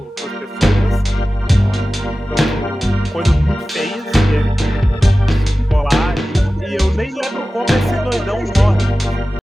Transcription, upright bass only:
0.62 1.46 G1 loud
1.50 2.58 G1 medium
2.83 3.04 G1 medium
3.26 3.48 D2 medium
4.14 4.99 G1 loud
5.03 6.11 G1 medium
6.36 6.57 G1 medium
6.80 7.01 D2 medium
7.69 8.53 G1 medium
8.56 9.39 G1 medium

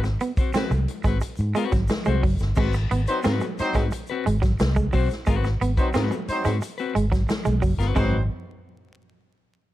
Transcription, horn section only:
3.08 3.19 F#3 medium
3.08 3.19 C4 medium
3.08 3.19 D#4 medium
3.08 3.19 C5 loud
3.59 3.80 F#3 loud
3.59 3.80 C4 loud
3.59 3.80 D#4 loud
3.59 3.80 C5 loud
5.78 5.88 F#3 loud
5.78 5.88 C4 medium
5.78 5.88 D#4 medium
5.78 5.88 C5 medium
6.29 6.50 F#3 medium
6.29 6.50 C4 medium
6.29 6.50 D#4 medium
6.29 6.50 C5 loud
7.97 8.20 F#3 medium
7.97 8.20 C4 medium
7.97 8.20 D#4 medium
7.97 8.20 C5 loud

